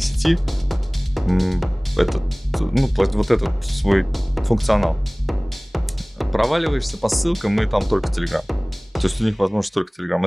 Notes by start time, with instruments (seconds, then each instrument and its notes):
0.02 sub bass F#1, open hi-hat
0.14 sub bass F#1, closed hi-hat
0.25 kick, closed hi-hat
0.37 sub bass F#1, closed hi-hat
0.48 kick, open hi-hat
0.60 sub bass F#1, closed hi-hat
0.71 kick, closed hi-hat
0.83 closed hi-hat
0.94 sub bass F#1, open hi-hat
1.06 sub bass F#1, closed hi-hat
1.17 kick, closed hi-hat
1.29 sub bass F#1, closed hi-hat
1.40 open hi-hat
1.52 sub bass F#1, closed hi-hat
1.62 kick
1.85 sub bass F#1, open hi-hat
1.97 sub bass F#1
2.08 kick
2.20 sub bass F#1
2.31 open hi-hat
2.43 sub bass F#1
2.54 kick
2.77 sub bass F#1, open hi-hat
2.89 sub bass F#1
3.00 kick
3.12 sub bass F#1
3.23 open hi-hat
3.35 sub bass F#1
3.46 kick
3.68 sub bass F#1, open hi-hat
3.81 sub bass F#1
3.91 kick
4.03 sub bass F#1
4.14 kick, open hi-hat
4.26 sub bass F#1
4.37 kick
4.60 sub bass F#1, open hi-hat
4.72 sub bass F#1
4.83 kick
4.95 sub bass F#1
5.06 open hi-hat
5.18 sub bass F#1
5.29 kick
5.52 open hi-hat
5.75 kick
5.98 open hi-hat
6.20 kick
6.43 open hi-hat
6.66 kick
6.89 open hi-hat
7.12 kick
7.35 open hi-hat
7.58 kick
7.81 kick, open hi-hat
8.04 kick
8.27 open hi-hat
8.49 kick
8.72 open hi-hat
8.95 kick, crash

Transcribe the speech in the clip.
сети этот, ну, вот этот свой функционал. Проваливаешься по ссылкам, и там только Telegram. То есть у них возможность только Telegram.